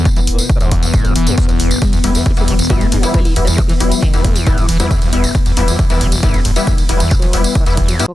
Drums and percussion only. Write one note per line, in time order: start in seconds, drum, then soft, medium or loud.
0.05 kick loud
0.05 closed hi-hat medium
0.05 tambourine medium
0.16 closed hi-hat medium
0.16 tambourine soft
0.27 open hi-hat loud
0.39 closed hi-hat medium
0.39 tambourine medium
0.49 kick loud
0.49 closed hi-hat medium
0.61 closed hi-hat medium
0.61 tambourine soft
0.72 kick medium
0.72 open hi-hat medium
0.83 closed hi-hat soft
0.83 tambourine medium
0.94 kick loud
0.94 closed hi-hat medium
0.94 tambourine medium
1.05 closed hi-hat medium
1.05 tambourine soft
1.16 open hi-hat loud
1.27 closed hi-hat medium
1.27 tambourine medium
1.38 kick loud
1.38 closed hi-hat medium
1.38 tambourine medium
1.49 closed hi-hat medium
1.49 tambourine soft
1.60 open hi-hat medium
1.71 closed hi-hat soft
1.71 tambourine medium
1.82 kick loud
1.82 closed hi-hat medium
1.82 ride medium
1.93 closed hi-hat medium
1.93 ride medium
1.93 tambourine soft
2.04 open hi-hat loud
2.04 ride medium
2.15 closed hi-hat medium
2.15 ride medium
2.15 tambourine medium
2.26 kick loud
2.26 closed hi-hat medium
2.26 ride medium
2.37 closed hi-hat medium
2.37 ride medium
2.37 tambourine soft
2.48 open hi-hat medium
2.48 ride medium
2.59 closed hi-hat soft
2.59 ride medium
2.59 tambourine medium
2.70 kick loud
2.70 closed hi-hat medium
2.70 ride medium
2.70 tambourine medium
2.81 closed hi-hat soft
2.81 ride soft
2.81 tambourine soft
2.92 open hi-hat loud
2.92 ride medium
3.03 closed hi-hat medium
3.03 ride medium
3.03 tambourine medium
3.14 kick loud
3.14 closed hi-hat medium
3.14 ride medium
3.14 tambourine medium
3.25 closed hi-hat medium
3.25 ride medium
3.25 tambourine soft
3.36 open hi-hat medium
3.36 ride medium
3.47 closed hi-hat soft
3.47 ride medium
3.47 tambourine medium
3.58 kick loud
3.58 closed hi-hat medium
3.58 ride medium
3.69 closed hi-hat medium
3.69 ride medium
3.69 tambourine soft
3.80 open hi-hat loud
3.80 ride medium
3.92 closed hi-hat medium
3.92 ride medium
3.92 tambourine medium
4.03 kick loud
4.03 closed hi-hat medium
4.03 ride medium
4.14 closed hi-hat medium
4.14 ride medium
4.14 tambourine soft
4.25 kick medium
4.25 open hi-hat medium
4.25 ride medium
4.36 closed hi-hat soft
4.36 ride medium
4.36 tambourine medium
4.47 kick loud
4.47 closed hi-hat medium
4.47 ride medium
4.47 tambourine medium
4.58 closed hi-hat soft
4.58 ride medium
4.58 tambourine soft
4.69 open hi-hat loud
4.69 ride medium
4.80 closed hi-hat medium
4.80 ride medium
4.80 tambourine medium
4.91 kick loud
4.91 closed hi-hat medium
4.91 ride medium
4.91 tambourine medium
5.02 closed hi-hat soft
5.02 ride medium
5.02 tambourine soft
5.13 open hi-hat medium
5.13 ride medium
5.24 closed hi-hat soft
5.24 ride medium
5.24 tambourine medium
5.35 kick loud
5.35 closed hi-hat medium
5.35 ride medium
5.35 tambourine medium
5.46 closed hi-hat medium
5.46 ride medium
5.46 tambourine soft
5.57 open hi-hat loud
5.57 ride medium
5.68 closed hi-hat medium
5.68 ride medium
5.68 tambourine medium
5.79 kick loud
5.79 closed hi-hat medium
5.79 ride medium
5.90 closed hi-hat medium
5.90 ride medium
5.90 tambourine soft
6.01 open hi-hat medium
6.01 ride medium
6.12 closed hi-hat medium
6.12 ride medium
6.12 tambourine medium
6.23 kick loud
6.23 closed hi-hat medium
6.23 ride medium
6.34 closed hi-hat soft
6.34 ride medium
6.34 tambourine soft
6.45 open hi-hat loud
6.45 ride medium
6.56 closed hi-hat medium
6.56 ride medium
6.56 tambourine medium
6.67 kick loud
6.67 closed hi-hat medium
6.67 ride medium
6.67 tambourine medium
6.78 closed hi-hat medium
6.78 ride medium
6.78 tambourine soft
6.89 open hi-hat medium
6.89 ride medium
7.00 closed hi-hat soft
7.00 ride medium
7.00 tambourine medium
7.11 kick loud
7.11 closed hi-hat medium
7.11 ride medium
7.11 tambourine medium
7.22 closed hi-hat medium
7.22 ride medium
7.22 tambourine soft
7.33 open hi-hat loud
7.33 ride medium
7.44 closed hi-hat medium
7.44 ride medium
7.44 tambourine medium
7.55 kick loud
7.55 closed hi-hat medium
7.55 ride medium
7.55 tambourine medium
7.66 closed hi-hat medium
7.66 ride medium
7.66 tambourine soft
7.77 kick medium
7.77 open hi-hat medium
7.77 ride medium
7.88 closed hi-hat medium
7.88 ride medium
7.88 tambourine medium
7.99 closed hi-hat medium
7.99 ride medium
7.99 tambourine medium